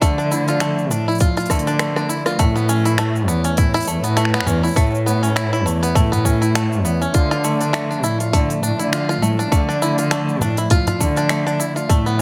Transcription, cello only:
0.01 0.92 D3 loud
0.90 1.04 A2 medium
1.50 2.22 D3 medium
2.39 3.29 A2 loud
3.28 3.42 E2 medium
3.58 3.83 A2 medium
3.88 4.01 E2 medium
4.04 4.43 A2 medium
4.46 4.72 E2 medium
4.77 5.67 A2 medium
5.65 5.79 E2 medium
5.95 6.86 A2 loud
6.84 7.10 E2 medium
7.14 8.06 D3 medium
8.04 8.18 A2 medium
8.33 8.59 D3 medium
8.64 8.77 A2 medium
8.80 9.19 D3 loud
9.22 9.47 A2 medium
9.52 10.43 D3 medium
10.41 10.55 A2 loud
11.00 11.72 D3 medium
11.90 12.21 A2 loud

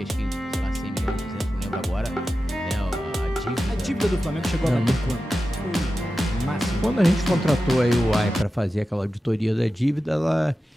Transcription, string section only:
0.10 3.54 F2 medium
0.10 3.54 C3 medium
0.10 3.54 A3 medium
3.58 7.02 G2 medium
3.58 8.43 D3 medium
3.58 7.02 A#3 medium
7.06 8.43 F#2 medium
7.06 8.43 A3 medium

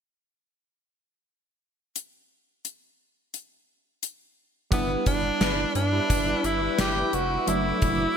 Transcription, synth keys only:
4.71 7.43 G3 medium
4.71 7.43 B3 soft
4.71 7.44 D4 medium
4.71 7.44 E4 medium
7.47 8.17 F#3 medium
7.47 8.17 A3 medium
7.47 8.17 D4 medium
7.47 8.17 E4 medium

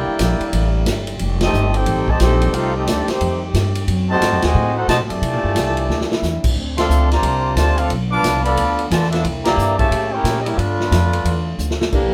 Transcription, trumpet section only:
0.00 1.04 E4 medium
0.00 1.04 A#4 medium
0.00 1.04 D5 medium
0.00 1.04 G5 loud
1.44 1.74 C4 medium
1.44 1.74 G4 medium
1.44 1.74 A4 medium
1.44 1.74 D#5 loud
1.77 2.09 D#4 medium
1.77 2.09 A4 medium
1.77 2.09 C5 loud
1.77 2.10 G5 loud
2.10 2.22 G4 medium
2.10 2.21 C5 loud
2.10 2.22 D#5 medium
2.10 2.22 A5 loud
2.22 2.53 D#4 loud
2.22 2.53 A4 loud
2.22 2.53 C5 medium
2.22 2.53 G5 loud
2.55 2.76 D#4 loud
2.55 2.75 A4 loud
2.55 2.76 C5 loud
2.55 2.76 F5 loud
2.76 2.87 C4 medium
2.76 2.87 G4 medium
2.76 2.87 A4 medium
2.76 2.88 D#5 medium
2.89 3.09 C4 medium
2.89 3.09 G4 medium
2.89 3.09 A4 medium
2.89 3.09 D5 loud
3.10 3.43 A3 medium
3.10 3.43 D#4 medium
3.10 3.43 G4 medium
3.10 3.43 C5 medium
4.11 4.41 F#4 loud
4.11 4.41 C5 loud
4.11 4.41 D#5 medium
4.11 4.41 A5 loud
4.43 4.77 F#4 loud
4.43 4.76 C5 loud
4.43 4.77 D#5 loud
4.43 4.77 G#5 loud
4.77 4.89 D#4 medium
4.77 4.88 A4 medium
4.77 4.88 C5 medium
4.77 4.89 F#5 loud
4.89 4.98 F#4 medium
4.89 4.98 C5 medium
4.89 4.98 D#5 loud
4.89 4.98 A5 loud
5.10 6.19 G4 medium
5.10 6.19 D5 loud
5.10 6.19 E5 medium
5.10 6.19 A5 loud
6.78 7.09 A4 medium
6.78 7.09 D5 medium
6.78 7.09 F5 medium
6.78 7.09 C6 loud
7.12 7.54 F4 medium
7.12 7.54 C5 loud
7.12 7.54 D5 loud
7.12 7.54 A#5 loud
7.56 7.78 F4 medium
7.56 7.78 C5 medium
7.56 7.78 D5 medium
7.56 7.78 A5 loud
7.79 7.91 D4 medium
7.79 7.91 A4 medium
7.79 7.91 C5 medium
7.79 7.91 F5 loud
8.12 8.43 B4 medium
8.12 8.43 F5 loud
8.12 8.43 A5 medium
8.12 8.43 D6 loud
8.45 8.85 A4 loud
8.45 8.85 D5 loud
8.45 8.85 F5 loud
8.45 8.85 B5 loud
8.89 9.07 F4 medium
8.89 9.07 B4 medium
8.89 9.07 D5 loud
8.89 8.92 G#5 medium
8.89 9.07 A5 loud
9.09 9.24 D4 medium
9.09 9.24 A4 medium
9.09 9.24 B4 medium
9.09 9.13 D5 medium
9.09 9.24 E5 loud
9.45 9.77 G4 medium
9.45 9.76 D5 medium
9.45 9.76 E5 medium
9.45 9.76 A#5 loud
9.78 10.10 G4 medium
9.78 10.10 C#5 medium
9.78 10.10 E5 loud
9.78 10.10 A5 loud
10.12 10.41 E4 loud
10.12 10.41 A#4 medium
10.12 10.41 C#5 medium
10.12 10.41 G5 loud
10.42 10.47 D#5 medium
10.46 10.59 C#4 medium
10.46 10.59 G4 medium
10.46 10.59 A#4 medium
10.46 10.59 E5 medium
10.58 11.59 A3 medium
10.58 11.59 D4 medium
10.58 11.59 F4 medium
10.58 11.59 B4 loud

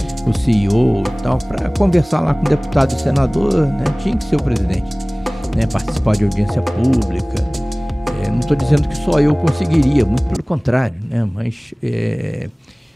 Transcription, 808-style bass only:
0.00 0.34 D#1 medium
0.35 1.04 D#1 loud
1.05 1.56 D#1 medium
1.58 1.92 C#2 loud
2.28 2.79 D#1 loud
2.81 3.14 D#2 medium
3.16 3.85 D#1 medium
3.86 4.37 D#1 loud
4.39 4.72 C#2 loud
4.74 5.42 D#1 loud
5.44 5.95 F#1 medium
5.96 6.48 F1 loud
6.49 7.00 F2 medium
7.02 7.53 C2 loud
7.54 8.58 F1 loud
8.60 8.76 C2 loud
8.77 9.28 F1 medium
9.30 9.81 F2 loud
9.82 10.34 C2 medium

